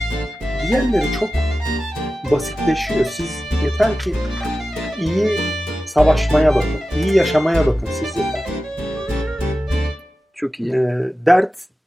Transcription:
Already playing: A1 F5
0.12 D3 F3 C4 D4 A4
0.40 G1 D3 F3 A#3 D4 G4 E5
0.60 F5
0.72 D3 F3 A#3 D4 G4 A#5
0.91 G5
1.01 D3 F3 A#3 D4 G4 F5
1.34 D2 D3 F3 A#3 D4 G4 E5
1.51 F5
1.62 D3 F3 A#5
1.66 A#3 D4 G4
1.81 A5
1.94 D3 F3 A#3 D4 G4 G5
2.25 G1 D3 F3 A#3 D4 C5
2.29 G4
2.42 D5
2.55 D3 F3 A#3 D4 G4 G5
2.88 D3 F3 A#3 D4 G4 E5
3.07 D5
3.19 D2 D3 F3 C4 D4 A4
3.51 D2 D3 F3 C4 D4 A4
3.80 C2 D3 F3 C4 D4 A4
4.11 A#1 F3 G#3 D4 F4 A#4 C5
4.30 D5
4.41 F3 G#3 D4 G5
4.45 F4 A#4
4.60 F5
4.72 F3 G#3 D#5 E5
4.76 D4 F4 A#4
4.92 D5
5.06 F2 F3 G#3 D4 F4 A#4 C5
5.25 D5
5.36 F3 G#3 D4 F4 A#4
5.68 F3 G#3 D4 F4 A#4
5.98 A1 E3 G3 C#4 E4 A4 C#5
6.17 E5
6.29 E3 G3 C#4 E4 A4 A5
6.49 G5
6.60 E3 G3 C#4 E4 A4 F5
6.81 E5
6.90 D2 D3 F3 C4 D4 A4 D5
7.10 F5
7.22 D3 F3 C4 D4 A4
7.54 A1 E3 G3 C#4 E4 A4
7.85 E2 E3 G3 A#3 D4 E4 G4 A#4 C5
8.04 D5
8.15 C2 E3 G3 A#3 D4 G4 G5
8.19 E4 A#4
8.36 E5
8.45 A#1 E3 G3 A#3 D4 E4 G4 A#4 C5
8.64 C#5
8.77 A1 C#3 E3 G3 A3 C#4 E4 G4 A4
8.96 G4
9.07 A#1 C#3 E3 G3 A3 C#4 E4 G4 A4
9.27 A#4
9.38 C#2 C#3 E3 G3 A3 C#4 E4 G4 A4
9.68 D2 D3 F3 C4 D4 A4 D5
9.72 A4

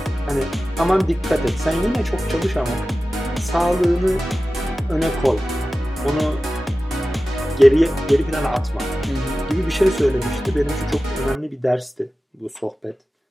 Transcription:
Already playing: C#4
0.06 F#3 C#4 D#4 F#4 A#4 D#5, kick, closed hi-hat
0.18 closed hi-hat
0.29 F#1, open hi-hat
0.41 C#4 D#4 F#4 A#4 D#5, closed hi-hat
0.53 kick, snare, closed hi-hat
0.65 closed hi-hat
0.77 F#1 C#4 D#4 F#4 A#4 G#5, open hi-hat
0.89 closed hi-hat
1.00 kick, closed hi-hat
1.12 closed hi-hat
1.24 F#1 C#4 D#4 F#4 A#4 F#5, snare, open hi-hat
1.36 F#1, closed hi-hat
1.47 kick, snare, closed hi-hat
1.59 C#4 D#4 F#4 A#4 D#5, closed hi-hat
1.71 D#1, open hi-hat
1.83 closed hi-hat
1.95 G#3 B3 D#4 G#4 A#4 D#5, kick, closed hi-hat
2.07 closed hi-hat
2.18 G#1, open hi-hat
2.30 B3 D#4 G#4 A#4 D#5, closed hi-hat
2.42 kick, snare, closed hi-hat
2.54 closed hi-hat
2.66 G#1 B3 D#4 G#4 A#4 G#5, open hi-hat
2.78 closed hi-hat
2.89 kick, snare, closed hi-hat
3.01 closed hi-hat
3.13 G#1 B3 D#4 G#4 A#4 F#5, open hi-hat
3.25 G#1, closed hi-hat
3.36 kick, snare, closed hi-hat
3.48 B3 D#4 G#4 A#4 D#5, closed hi-hat
3.60 F#1, open hi-hat
3.72 open hi-hat
3.84 E3 G3 B3 E4 F#4 G4 E5 F#5, kick, closed hi-hat
3.96 closed hi-hat
4.07 E1, open hi-hat
4.19 B3 E4 F#4 G4 E5, closed hi-hat
4.31 kick, snare, closed hi-hat
4.43 closed hi-hat
4.55 E1 B3 E4 F#4 G4 G5, open hi-hat
4.66 closed hi-hat
4.78 kick, closed hi-hat
4.90 closed hi-hat
5.02 E1 B3 E4 F#4 G4 G5, snare, open hi-hat
5.14 E1, closed hi-hat
5.25 kick, snare, closed hi-hat
5.37 B3 E4 F#4 G4 F#5, closed hi-hat
5.49 B1 B3 E4 F#4 G4 F#5, open hi-hat
5.61 closed hi-hat
5.73 C#4 D#4 F#4 B4 D#5, kick, closed hi-hat
5.85 closed hi-hat
5.96 B1, open hi-hat
6.08 C#4 D#4 F#4 B4 D#5, closed hi-hat
6.20 kick, snare, closed hi-hat
6.32 closed hi-hat
6.44 B1 C#4 D#4 F#4 B4 G#5, open hi-hat
6.55 closed hi-hat
6.67 kick, snare, closed hi-hat
6.79 closed hi-hat
6.91 B1 C#4 D#4 F#4 B4 F#5, open hi-hat
7.03 B1, closed hi-hat
7.14 kick, snare, closed hi-hat
7.26 C#4 D#4 F#4 B4 D#5, closed hi-hat
7.38 F#1, open hi-hat
7.50 open hi-hat
7.62 F#3 C#4 D#4 F#4 A#4 D#5, kick, closed hi-hat
7.74 closed hi-hat
7.85 F#1, open hi-hat
7.97 C#4 D#4 F#4 A#4 D#5, closed hi-hat
8.09 kick, snare, closed hi-hat
8.21 closed hi-hat
8.33 F#1 C#4 D#4 F#4 A#4 G#5, open hi-hat
8.45 closed hi-hat
8.56 kick, closed hi-hat
8.68 closed hi-hat
8.80 F#1 C#4 D#4 F#4 A#4 F#5, snare, open hi-hat
8.92 F#1, closed hi-hat
9.03 kick, snare, closed hi-hat
9.15 C#4 D#4 F#4 A#4 D#5, closed hi-hat
9.27 D#1, open hi-hat
9.39 closed hi-hat
9.51 G#3 B3 D#4 G#4 A#4 D#5, kick, closed hi-hat
9.63 closed hi-hat
9.74 G#1, open hi-hat
9.86 B3 D#4 G#4 A#4 D#5, closed hi-hat
9.98 kick, snare, closed hi-hat
10.10 closed hi-hat
10.22 G#1 B3 D#4 G#4 A#4 G#5, open hi-hat
10.33 closed hi-hat
10.45 kick, snare, closed hi-hat
10.57 closed hi-hat
10.69 G#1 B3 D#4 G#4 A#4 F#5, open hi-hat
10.81 G#1, closed hi-hat
10.92 kick, snare, closed hi-hat
11.04 B3 D#4 G#4 A#4 D#5, closed hi-hat
11.16 F#1, open hi-hat
11.28 open hi-hat

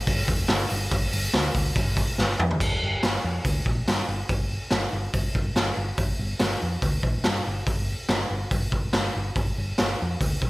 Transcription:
0.07 G1, kick, open hi-hat
0.28 F1, kick, open hi-hat
0.48 G1, snare, open hi-hat
0.70 G1, open hi-hat
0.91 G1, kick, open hi-hat
1.12 G1, open hi-hat
1.33 D2, snare, open hi-hat
1.55 D2, kick, open hi-hat
1.76 G1, kick, open hi-hat
1.97 kick, open hi-hat
2.18 G1, snare
2.39 F2, mid tom
2.51 floor tom
2.60 G1, kick, crash
2.83 G1
3.03 G1, snare, open hi-hat
3.24 F2
3.45 D2, kick, open hi-hat
3.66 A#1, kick
3.88 G2, snare, open hi-hat
4.09 G1
4.29 G1, kick, open hi-hat
4.71 G1, snare, open hi-hat
4.93 G1
5.13 G1, kick, open hi-hat
5.35 G1, kick
5.56 G1, snare, open hi-hat
5.77 G1
5.98 G1, kick, open hi-hat
6.19 G1
6.40 G1, snare, open hi-hat
6.63 F2
6.82 D2, kick, open hi-hat
7.03 A#1, kick
7.24 G2, snare, open hi-hat
7.47 G1
7.66 G1, kick, open hi-hat
8.09 G1, snare, open hi-hat
8.31 G1
8.51 G1, kick, open hi-hat
8.72 G1, kick
8.93 G1, snare, open hi-hat
9.16 G1
9.36 G1, kick, open hi-hat
9.58 G1
9.78 G1, snare, open hi-hat
10.02 F2
10.21 D2, kick, open hi-hat
10.41 A#1, kick

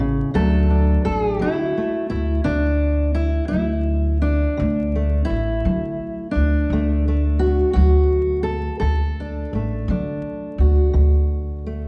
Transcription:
Already playing: A1 C#4 E4 A4
0.00 C#3
0.34 D2 D3 F#3 A3 D4 A4
0.70 D4
1.05 A1 G#4
1.32 G4
1.39 D3 F#3 E4
1.50 F#4
1.77 A3
2.10 D2 E4
2.44 D2 D3 D4
3.15 E4
3.48 F#3 E4
3.53 D2
4.22 D4
4.57 D2 D3
4.96 A3
5.25 E4
5.30 A1
5.65 D3 F#3
6.31 D4
6.35 D2
6.70 D2 D3 A3
7.08 A3
7.39 F#4
7.73 D2 F#3 F#4
8.43 A4
8.80 D2 D3 A4
9.20 D4
9.53 A1 A3
9.88 D3 F#3 D4
10.58 D2 F#4
10.93 D2 D3
11.66 A3

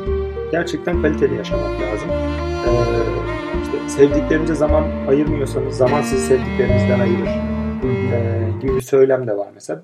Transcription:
Already playing: A#2 G3 G4
0.06 D2 G4
0.36 A#4
0.65 F4
0.92 D#2 D#3 A3 D4 F4
1.24 F3
1.51 A1 F4 D5
1.79 D#4 F4
2.09 D#2 D4 D5
2.38 F4
2.66 A1 F4
2.95 A4
3.24 D#4 F4
3.53 D#2 D4 F4
4.11 A1 C4 D5
4.40 A#3 F4
4.62 A#3
4.69 D#2 A3 D5
5.27 A1 F4
5.55 A4
5.83 A#3 F4
6.11 D#2 A#2 D3 G4
6.43 G3
6.68 G2 D#5
6.98 G4
7.25 D#2 A3 D#5
7.82 G2 G3 G4
8.11 A#4
8.40 F4
8.68 D#2 A#3 G4

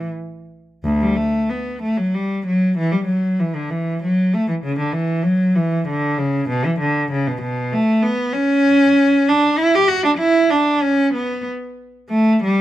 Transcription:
0.84 D2
1.01 G3
1.16 A3
1.50 B3
1.82 A3
1.97 F#3
2.14 G3
2.47 F#3
2.78 E3
2.92 G3
3.06 F#3
3.40 E3
3.55 D3
3.71 E3
4.04 F#3
4.34 A3
4.49 E3
4.64 C#3
4.79 D3
4.93 E3
5.23 F#3
5.56 E3
5.89 D3
6.18 C#3
6.49 B2
6.66 E3
6.81 D3
7.11 C#3
7.28 B2
7.42 B2
7.73 A3
8.03 B3
8.33 C#4
9.29 D4
9.58 E4
9.75 G4
9.88 F#4
10.04 D4
10.19 E4
10.50 D4
10.83 C#4
11.14 B3
12.09 A3
12.44 G3

